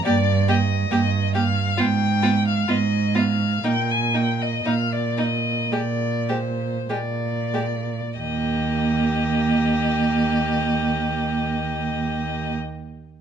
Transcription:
0.05 G2 A#3 G4 D5
0.48 A#3 G4 D#5
0.90 G2 A#3 G4
1.35 A#3 G4 F5
1.78 G#2 B3 F4 G5
2.23 B3 F4
2.48 F5
2.68 G#2 B3 F4 D#5
3.15 B3 F4 F5
3.64 A#2 A#3 D#4 G5
3.91 G#5
4.14 A#3 D#4 G5
4.41 D#5
4.65 A#2 A#3 D#4 F5
4.92 D5
5.18 A#3 D#4 D#5
5.71 A#2 G#3 G4 D5
6.29 G#3 G4 C5
6.90 A#2 G#3 G4 D5
7.54 G#3 G4
8.18 D#2 A#3 G4 D#5

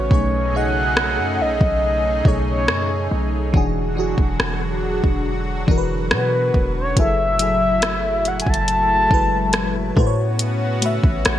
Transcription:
Already playing: C#3 A3 F#4 B4 C#5
0.10 B1 B2 A3 D#4 G#4, kick
0.14 C#5
0.53 B2 A3 D#4 G#4 F#5
0.57 D#5
0.97 cross-stick
1.18 F#2
1.40 B1 D#5
1.61 B1, kick
2.24 B1 B2 A3 D#4 G#4 C#5, kick
2.28 C#5
2.49 C#5
2.68 F#2, cross-stick
3.11 B1
3.53 E1 D3 E3 F#3 D4 F#4, kick
3.57 G#4
3.95 E3 D4 F#4
4.00 G#4
4.18 E1, kick
4.40 E1, cross-stick
5.04 E1, kick
5.67 E1 E3 D4 F#4, kick
5.71 A#4
5.78 B4
6.11 B2 B4, cross-stick
6.54 E1, kick
6.77 C#5
6.96 F#1 A2 F#3 E4 G#4 E5, kick, closed hi-hat
7.00 A4
7.39 F#3 E4 G#4, closed hi-hat
7.43 A4
7.82 cross-stick, closed hi-hat
8.25 F#5, closed hi-hat
8.40 G#5, closed hi-hat
8.47 F#1 A5, kick
8.54 closed hi-hat
8.68 closed hi-hat
9.10 F#1 F#3 G#3 E4, kick
9.14 B4
9.53 cross-stick, closed hi-hat
9.96 A2 C#3 A3 B3 F#4 B4, kick
10.00 C5
10.07 C#5
10.39 closed hi-hat
10.81 A3 F#4 B4, closed hi-hat
10.86 E5
11.04 A1, kick
11.25 A1, cross-stick, closed hi-hat

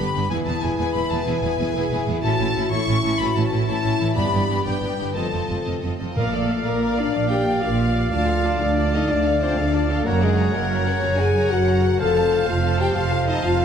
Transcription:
Already playing: G2 D3 G3 G4 B4 B5
0.00 B3 D4 G4 B4
0.14 G1 G2 D3 B3 D4 G4 B4
0.30 E1 E2 B3 E4 G#4 B4 G#5
0.45 E1 E2 B3 E4 G#4 B4 A5
0.61 E1 E2 B3 E4 G#4 B4 G#5
0.77 E1 E2 B3 E4 G#4 B4 G#5
0.94 E1 E2 B3 E4 G#4 B4 B5
1.09 E1 E2 B2 B3 E4 G#4 B4 A5
1.25 E1 E2 B3 E4 G#4 B4 G#5
1.42 E1 E2 B2 B3 E4 G#4 B4
1.58 E1 E2 B3 E4 G#4 B4
1.74 E1 E2 B3 E4 G#4 B4
1.90 E1 E2 B3 E4 G#4 B4
2.07 E1 E2 B2 B3 E4 G#4 B4
2.22 A1 A2 C#4 E4 F#4 A4 A5
2.39 A1 A2 C#4 E4 A4
2.54 A1 A2 C#4 E4 A4
2.70 A1 A2 C#4 E4 A4 C#5 C#6
2.87 A1 A2 C#4 E4 A4
3.02 A1 A2 E3 C#4 E4 A4
3.18 A1 A2 C#4 E4 F#4 A4 B5
3.35 A1 A2 E3 C#4 E4 A4 A5
3.50 A1 A2 C#4 E4 A4
3.66 A1 A2 C#4 E4 A4 C#5 A5
3.83 A1 A2 C#4 E4 A4
3.99 A1 A2 E3 C#4 E4 A4
4.16 G1 G2 B3 D4 G4 D5 B5
4.33 G1 G2 B3 D4 G4 D5
4.49 G1 G2 B3 D4 G4 D5
4.65 G1 G2 B3 D4 G4 B4 D5 G5
4.82 G1 G2 B3 D4 G4 D5
4.98 G1 G2 D3 B3 D4 G4 D5
5.14 F1 F2 C4 F4 A4 D#5 A5
5.32 F1 F2 C4 F4 A4 D#5
5.49 F1 F2 C4 F4 A4 C5 D#5
5.64 F1 F2 C4 F4 A4 D#5
5.81 F1 F2 C4 F4 A4 D#5
5.98 F1 F2 C3 C4 F4 A4 D#5
6.14 A#1 A#2 A#3 A#4 D5 F5
6.18 D5
6.30 A3 A#3 A4 D5 F5
6.34 D5
6.49 D5 F5
6.64 A#1 A#2 A#3 A#4 D5 F5
6.82 D5 F5
6.97 D4 A#4 D5 F5
7.13 A#1 A#2 F3 D5 F5
7.29 G4 A#4 D5 F5 G5
7.47 D5 F5
7.62 A#1 A#2 F4 A#4 D5 F5
7.78 D5 F5
7.94 A#4 D5 F5
8.11 D2 D3 F4 D5 F5 A5
8.27 A4 F5
8.44 F4 D5 A5
8.59 D2 D4 A4 D5 F5
8.76 F4 D5 A5
8.93 D#4 A4 D#5 F5
9.08 D2 A3 D4 F4 D5 A5
9.24 A4 F5
9.40 C4 F4 C5 D5 A5
9.58 D2 D4 A4 D5 F5
9.74 F4 D5 A5
9.90 A3 A4 F5
10.05 F#1 F#2 A#3 F#4 A#4 C#5 F#5 A#5
10.21 G#3 G#4 A#4 F#5
10.38 F#4 C#5 A#5
10.53 F#1 F#2 A#3 A#4 F#5
10.69 F#4 C#5 A#5
10.84 C#4 A#4 C#5 F#5
10.89 C#5
11.02 F#1 F#2 C#3 F#4 C#5 A#5
11.18 G#4 A#4 F#5 G#5
11.34 F#4 C#5 A#5
11.50 F#1 F#2 F#4 A#4 F#5
11.66 F#4 C#5 A#5
11.82 A#4 F#5
11.99 F1 F2 A4 C5 F5 A5
12.15 F4 C5 F5 A5
12.31 A4 F5 A5
12.48 F1 F2 F4 C5 F5 A5
12.63 A4 F5 A5
12.78 F4 G4 C5 F5 G5 A5
12.94 F1 F2 C3 F4 A4 F5 A5
13.11 F4 C5 F5 A5
13.26 D#4 A4 D#5 F5 A5
13.42 F1 F2 F4 C5 F5 A5
13.58 A4 F5 A5

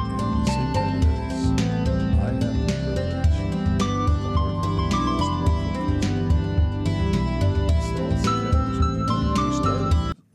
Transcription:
Already playing: A1 E3 G3 A3 C4 G4 C6
0.19 A1 D4
0.33 floor tom
0.46 C2 D4 A5, snare
0.74 G1 C4 A5
1.02 A1 E4, kick, floor tom
1.30 C4
1.44 A1, floor tom
1.57 A1 B3, snare
1.85 A1 C4, floor tom
2.13 A1, kick, floor tom
2.41 A1 D4
2.55 floor tom
2.69 C2 D4, snare
2.96 F1 C4
3.24 G1 B3 D4 E4, kick, floor tom
3.52 C4
3.66 G1, floor tom
3.80 G1 B3 D6, snare
4.07 G1 D4, kick, floor tom
4.35 G1 C6, kick, floor tom
4.63 G1 E4
4.77 C6, floor tom
4.91 B1 E4 D6, snare
5.07 C6
5.19 F1 D4 B5
5.46 G1 E4, kick, floor tom
5.75 C4
5.88 G1, floor tom
6.02 G1 B3, snare
6.30 G1 D4, kick, floor tom
6.57 G1, kick, floor tom
6.85 G1 E4
7.00 floor tom
7.13 B1 E4, snare
7.41 G1 D4, mid tom
7.55 floor tom
7.69 A1 G3 A3 C4 E4, kick, floor tom
7.97 C4
8.11 A1, floor tom
8.24 A1 B3 E6, snare
8.52 A1 C4, kick, floor tom
8.80 A1 E6, kick, floor tom
9.08 A1 D4 C6
9.22 floor tom
9.35 C2 D4 D6, snare
9.63 G1 C4 E6
9.91 A1 E4, kick, floor tom

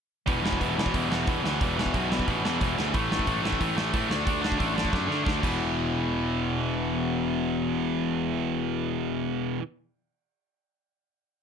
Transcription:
0.27 E1 E2 B2 E3, kick, open hi-hat
0.42 E1 E2 B2 E3, snare
0.53 kick
0.61 E1 E2 B2 E3, kick, open hi-hat
0.76 E1 E2 B2 E3, snare
0.86 kick
0.94 E1 E2 B2 E3, kick, open hi-hat
1.10 E1 E2 B2 E3, snare
1.27 E2 B2 E3, kick, open hi-hat
1.43 D2 E2 B2 E3, snare
1.61 E1 E2 B2 E3, kick, open hi-hat
1.79 E2 B2 E3, snare
1.86 kick
1.94 B1 E2 B2 E3, kick, open hi-hat
2.12 E2 B2 E3, snare
2.19 kick
2.28 A1 E2 B2 E3, kick, open hi-hat
2.44 E2 B2 E3, snare
2.61 E1 E2 B2 E3, kick, open hi-hat
2.77 D2 E2 B2 E3, snare
2.94 A1 A2 E3 A3, kick, open hi-hat
3.10 A1 A2 E3 A3, snare
3.19 kick
3.27 A1 A2 E3 A3, kick, open hi-hat
3.43 A1 A2 E3 A3, snare
3.52 kick
3.60 A1 A2 E3 A3, kick, open hi-hat
3.76 A1 A2 E3 A3, snare
3.93 A2 E3 A3, kick, open hi-hat
4.09 D2 D3 A3 D4, snare
4.26 D2 D3 A3 D4, kick, open hi-hat
4.41 D3 A3 D4, snare
4.52 kick
4.58 A1 D3 A3 D4, kick, open hi-hat
4.74 D3 A3 D4, snare
4.85 kick
4.93 F#2 D3 A3 D4, kick, snare
5.08 D3 A3 D4, snare
5.24 D2 D3 A3 D4, kick
5.28 snare
5.40 E1 E2 B2, kick
5.44 E3, crash

